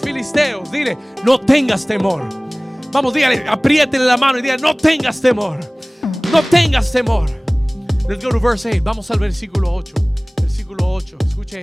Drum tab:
HH |x---x-x-x--xx-xx|x---x-x-x--xx-xx|x---x-x-x--xx-xx|x---x-x-x--xx-xx|
SD |----------------|----------------|----------------|------------oo--|
T1 |----------------|----------------|----------------|----------o-----|
T2 |----------------|----------------|----------------|---------------o|
BD |o--o------------|o--o---------o--|o--o------------|o--o---------o--|

HH |x-xxx-x-x-x-xx-x|x-xxx-x-x-x-xx-x|x-xxx-x-x-x-xx-x|
SD |----------------|----------------|----------------|
T1 |----------------|----------------|----------------|
T2 |----------------|----------------|----------------|
BD |o---o---o---o---|o---o---o---o---|o---o---o---o---|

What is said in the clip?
filisteos. Dile, no tengas temor. Vamos, dígale, apriétele la mano y diga, no tengas temor. No tengas temor. Let's go to verse 8. Vamos al versículo 8. Versículo 8. Escuche